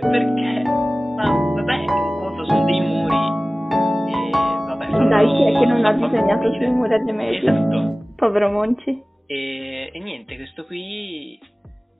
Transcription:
0.02 B2 A3 B3 A4 D5 F#5
0.07 D4
0.65 C#5 D5 A5
1.23 E2 D3 B5
1.28 G#3 D5 G#5
1.34 F4
1.88 D5 G#5 B5
2.48 A2 E3 C#5 E5 G#5
2.52 G#3 C#4
3.10 E5 G#5 C#6
3.71 F#3 A3 C#4 C#5 E5 A5
4.14 B5
4.33 E5 G#5 C#6
4.89 A2 E3
4.93 G#3 G#4 C#5 E5
4.99 C#4
5.55 C#5 E5 G#5
6.15 F#3 A3 C#4 C#5 E5 A5
7.46 A2 E3 G#3 C#4 E5

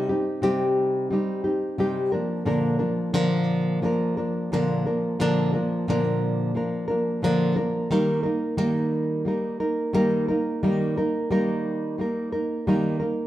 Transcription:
0.09 C4 D#4 G4
0.42 C3 G3 C4 D#4 G4
1.11 G3 C4 D#4 G4
1.44 C4 D#4 G4
1.78 C3 G3 C4 D#4 G4
2.12 F3 A#3 D4 A#4
2.45 A#2 D3 F3 A#3 D4 A#4
2.79 F3 A#3 D4 A#4
3.13 A#2 D3 F3 A#3 D4 A#4
3.82 F3 A#3 D4 A#4
4.17 F3 A#3 D4 A#4
4.52 A#2 D3 F3 A#3 D4 A#4
4.86 F3 A#3 D4 A#4
5.19 A#2 D3 F3 A#3 D4 A#4
5.54 F3 A#3 D4 A#4
5.88 A#2 D3 F3 A#3 D4 A#4
6.55 F3 A#3 D4 A#4
6.88 F3 A#3 D4 A#4
7.22 A#2 D3 F3 A#3 D4 A#4
7.56 F3 A#3 D4 A#4
7.90 D#3 G3 A#3 D#4 A#4
8.23 A#3 D#4 A#4
8.57 D#3 G3 A#3 D#4 A#4
9.25 G3 A#3 D#4 A#4
9.60 A#3 D#4 A#4
9.93 D#3 G3 A#3 D#4 A#4
10.28 A#3 D#4 A#4
10.63 D#3 G3 A#3 D#4 A#4
10.98 A#3 D#4 A#4
11.31 D#3 G3 A#3 D#4 A#4
11.98 G3 A#3 D#4 A#4
12.32 A#3 D#4 A#4
12.67 D#3 G3 A#3 D#4 A#4
13.00 A#3 D#4 A#4

